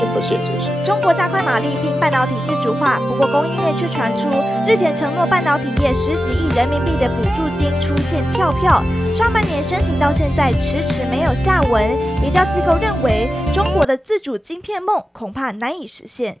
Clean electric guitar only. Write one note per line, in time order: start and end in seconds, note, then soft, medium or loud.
0.00 1.03 F4 medium
1.03 1.40 A#4 medium
1.40 2.12 A4 medium
2.13 2.48 C5 medium
2.49 2.86 D5 medium
2.86 3.22 C5 medium
3.22 3.58 A#4 medium
3.58 3.95 G4 medium
3.95 4.32 A4 medium
4.33 5.38 G4 medium
5.79 6.52 C5 medium
6.52 7.26 A#4 medium
7.26 7.94 A4 medium
8.35 10.50 C5 medium
11.65 12.37 A4 medium
12.38 13.12 G4 medium
13.10 13.66 F4 medium
13.66 13.85 G4 medium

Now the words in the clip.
中国加快马力拼半导体自主化，不过供应链却传出日前承诺半导体业十几亿人民币的补助金出现跳票，上半年申请到现在迟迟没有下文。研调机构认为，中国的自主晶片梦恐怕难以实现。